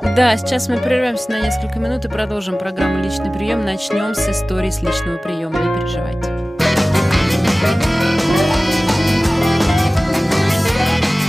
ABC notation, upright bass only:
X:1
M:4/4
L:1/8
Q:"Swing" 1/4=87
K:F#
V:1 name="Upright bass" clef=bass
F,,4 C,,4 | [K:Db] D,,4 A,,,4 | B,,,4 F,,4 | A,,,4 E,,4 |]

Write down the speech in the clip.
Да, сейчас мы прервемся на несколько минут и продолжим программу «Личный прием». Начнем с истории с личного приема, не переживайте.